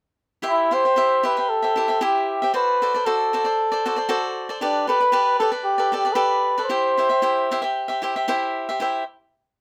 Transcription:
0.42 0.70 E4 soft
0.42 0.71 G4 soft
0.42 0.71 C5 medium
0.42 0.72 E5 medium
0.49 0.75 E4 medium
0.71 0.84 E4 soft
0.71 0.84 G4 soft
0.71 0.84 C5 medium
0.71 1.27 C5 medium
0.71 0.84 E5 soft
0.85 0.96 G4 soft
0.85 0.96 C5 soft
0.85 0.97 E5 soft
0.96 1.22 E4 medium
0.96 1.22 G4 medium
0.96 1.23 C5 medium
0.96 1.24 E5 medium
1.23 1.36 E4 soft
1.23 1.36 G4 medium
1.23 1.51 B4 medium
1.23 1.36 C5 soft
1.23 1.36 E5 medium
1.37 1.63 G4 soft
1.37 1.63 C5 soft
1.37 1.61 E5 soft
1.49 2.05 A4 medium
1.62 1.76 G4 soft
1.62 1.76 C5 soft
1.62 1.77 E5 soft
1.76 1.88 E4 soft
1.76 1.89 G4 soft
1.76 1.88 C5 medium
1.76 1.87 E5 medium
1.88 2.00 G4 soft
1.88 2.01 C5 soft
1.88 2.01 E5 soft
2.01 2.41 E4 medium
2.01 2.41 G4 medium
2.01 2.54 G4 medium
2.01 2.42 C5 medium
2.01 2.41 E5 medium
2.42 2.53 G4 soft
2.42 2.53 C5 soft
2.42 2.54 E5 soft
2.54 2.81 F#4 soft
2.54 2.81 A4 medium
2.54 3.07 B4 medium
2.54 2.82 C5 medium
2.54 2.82 D5 medium
2.82 2.94 F#4 soft
2.82 2.94 A4 medium
2.82 2.94 C5 soft
2.82 2.93 D5 medium
2.94 3.05 A4 soft
2.94 3.05 C5 soft
2.94 3.06 D5 soft
3.05 3.32 F#4 medium
3.05 4.38 A4 medium
3.05 3.33 A4 medium
3.05 3.33 C5 medium
3.05 3.33 D5 medium
3.33 3.45 F#4 soft
3.33 3.45 A4 medium
3.33 3.44 C5 soft
3.33 3.43 D5 medium
3.44 3.72 A4 soft
3.44 3.72 C5 soft
3.44 3.70 D5 soft
3.72 3.85 A4 soft
3.72 3.86 C5 soft
3.72 3.85 D5 medium
3.86 3.98 F#4 medium
3.86 3.97 A4 medium
3.86 3.96 C5 medium
3.86 3.95 D5 medium
3.96 4.08 A4 soft
3.96 4.08 C5 soft
3.96 4.09 D5 soft
4.09 4.49 F#4 medium
4.09 4.49 A4 medium
4.09 4.49 C5 medium
4.09 4.48 D5 medium
4.49 4.61 A4 soft
4.49 4.62 C5 soft
4.49 4.61 D5 soft
4.61 4.87 D4 medium
4.61 4.86 G4 medium
4.61 4.88 A4 medium
4.61 4.88 B4 medium
4.61 4.88 D5 medium
4.87 5.00 G4 soft
4.87 5.01 A4 soft
4.87 5.37 B4 medium
4.87 5.00 B4 soft
4.87 4.99 D5 medium
5.00 5.12 A4 soft
5.00 5.12 B4 soft
5.00 5.12 D5 soft
5.12 5.39 G4 medium
5.12 5.39 A4 medium
5.12 5.40 B4 medium
5.12 5.41 D5 medium
5.39 5.52 G4 soft
5.39 5.50 A4 medium
5.39 5.51 A4 medium
5.39 5.51 B4 medium
5.39 5.50 D5 medium
5.52 5.78 A4 soft
5.52 5.78 B4 soft
5.52 5.77 D5 soft
5.65 6.15 G4 medium
5.78 5.92 A4 soft
5.78 5.92 B4 soft
5.78 5.92 D5 soft
5.92 6.04 G4 soft
5.92 6.05 A4 medium
5.92 6.05 B4 medium
5.92 6.04 D5 medium
6.05 6.14 A4 soft
6.05 6.15 B4 soft
6.05 6.15 D5 medium
6.13 6.56 G4 medium
6.13 6.56 A4 medium
6.13 6.64 B4 medium
6.13 6.56 B4 medium
6.13 6.56 D5 medium
6.58 6.69 A4 soft
6.58 6.69 B4 soft
6.58 6.69 D5 medium
6.65 7.67 C5 medium
6.69 6.96 E4 medium
6.69 6.97 G4 medium
6.69 6.97 C5 medium
6.69 6.97 E5 medium
6.98 7.09 E4 soft
6.98 7.09 G4 soft
6.98 7.09 C5 soft
6.98 7.08 E5 medium
7.09 7.21 G4 soft
7.09 7.21 C5 soft
7.09 7.21 E5 soft
7.22 7.50 E4 medium
7.22 7.50 G4 medium
7.22 7.50 C5 medium
7.22 7.50 E5 medium
7.51 7.62 E4 medium
7.51 7.62 G4 soft
7.51 7.61 C5 medium
7.51 7.61 E5 medium
7.62 7.89 G4 soft
7.62 7.88 C5 soft
7.62 7.87 E5 medium
7.88 8.02 G4 soft
7.88 8.02 C5 soft
7.88 8.02 E5 soft
8.02 8.14 E4 soft
8.02 8.15 G4 medium
8.02 8.15 C5 medium
8.02 8.15 E5 medium
8.16 8.27 G4 soft
8.16 8.28 C5 soft
8.16 8.28 E5 soft
8.28 8.69 E4 medium
8.28 8.68 G4 medium
8.28 8.68 C5 medium
8.28 8.68 E5 medium
8.69 8.79 G4 soft
8.69 8.80 C5 soft
8.69 8.81 E5 soft
8.80 9.03 E4 medium
8.80 9.03 G4 medium
8.80 9.03 C5 medium
8.80 9.04 E5 medium

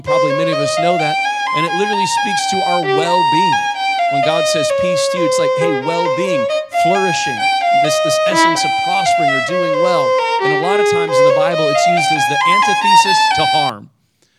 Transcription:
0.07 0.28 C5 medium
0.30 0.53 C#5 medium
0.52 0.76 D#5 medium
0.77 1.00 F5 medium
0.99 1.23 G5 medium
1.24 1.47 G#5 medium
1.46 1.69 C6 medium
1.69 1.91 G#5 medium
1.93 2.15 A#5 medium
2.17 2.38 G#5 medium
2.38 2.83 G5 medium
2.86 3.06 G4 medium
3.07 3.51 A#5 medium
3.52 3.75 G#5 medium
3.76 3.98 G5 medium
3.98 4.21 F5 medium
4.23 4.68 D#5 medium
4.70 5.14 C#5 medium
5.16 5.60 C5 medium
5.61 5.82 G#4 medium
5.83 6.04 A#4 medium
6.05 6.27 C5 medium
6.27 6.49 C#5 medium
6.49 6.57 D#5 medium
6.73 6.94 F5 medium
6.95 7.40 G#5 medium
7.39 7.62 G5 medium
7.63 7.86 F5 medium
7.84 8.33 D#5 medium
8.33 8.57 E4 medium
8.57 9.03 G5 medium
9.06 9.28 F5 medium
9.28 9.50 E5 medium
9.51 9.72 C#5 medium
9.73 10.17 C5 medium
10.18 10.40 A#4 medium
10.42 10.63 G4 medium
10.65 11.08 G#4 medium
11.10 11.31 C5 medium
11.30 11.52 C#5 medium
11.53 11.75 D#5 medium
11.75 11.97 F5 medium
11.97 12.20 G5 medium
12.18 12.41 G#5 medium
12.41 12.64 C6 medium
12.62 12.86 G#5 medium
12.83 13.07 A#5 medium
13.07 13.30 A5 medium
13.31 13.69 G5 medium

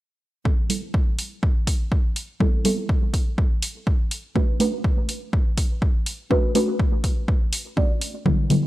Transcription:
0.45 0.66 G3 medium
0.45 0.66 B3 medium
0.45 0.66 C4 medium
0.45 0.66 E4 medium
0.45 0.66 A4 medium
0.45 kick loud
0.69 0.84 G3 medium
0.69 0.84 B3 medium
0.69 0.84 C4 medium
0.69 0.85 E4 medium
0.69 0.85 A4 medium
0.69 open hi-hat loud
0.94 kick loud
1.19 open hi-hat medium
1.43 kick loud
1.67 kick medium
1.67 open hi-hat loud
1.92 kick loud
2.16 open hi-hat medium
2.40 2.61 G3 medium
2.40 2.61 B3 medium
2.40 2.61 C4 medium
2.40 2.61 E4 medium
2.40 2.61 A4 medium
2.40 kick loud
2.64 2.79 G3 medium
2.64 2.80 B3 medium
2.64 2.80 C4 medium
2.64 2.80 E4 medium
2.64 2.80 A4 medium
2.64 open hi-hat loud
2.89 kick loud
3.14 kick medium
3.14 open hi-hat medium
3.38 kick loud
3.63 open hi-hat loud
3.87 kick loud
4.11 open hi-hat medium
4.35 4.56 A3 medium
4.35 4.56 C#4 medium
4.35 4.56 D4 medium
4.35 4.56 F#4 medium
4.35 4.56 B4 loud
4.35 kick loud
4.60 4.75 A3 medium
4.60 4.75 C#4 medium
4.60 4.75 D4 medium
4.60 4.75 F#4 medium
4.60 4.75 B4 medium
4.60 open hi-hat loud
4.84 kick loud
5.09 open hi-hat medium
5.33 kick loud
5.58 kick medium
5.58 open hi-hat loud
5.82 kick loud
6.06 open hi-hat medium
6.30 6.51 A3 medium
6.30 6.51 C#4 medium
6.30 6.51 D4 medium
6.30 6.51 F#4 medium
6.30 6.51 B4 medium
6.30 kick loud
6.55 6.70 A3 medium
6.55 6.70 C#4 medium
6.55 6.70 D4 medium
6.55 6.70 F#4 medium
6.55 6.70 B4 medium
6.55 open hi-hat loud
6.79 kick loud
7.04 kick medium
7.04 open hi-hat medium
7.28 kick loud
7.53 open hi-hat loud
7.77 7.92 A3 medium
7.77 7.92 C#4 medium
7.77 7.92 D4 medium
7.77 7.92 F#4 medium
7.77 7.92 D5 medium
7.77 kick loud
8.01 open hi-hat medium
8.25 8.46 D3 medium
8.25 8.46 F#3 medium
8.25 8.46 G3 medium
8.25 8.46 B3 medium
8.25 8.46 E4 medium
8.25 kick loud
8.50 8.65 D3 medium
8.50 8.65 F#3 medium
8.50 8.65 G3 medium
8.50 8.65 B3 medium
8.50 8.65 E4 medium
8.50 open hi-hat loud

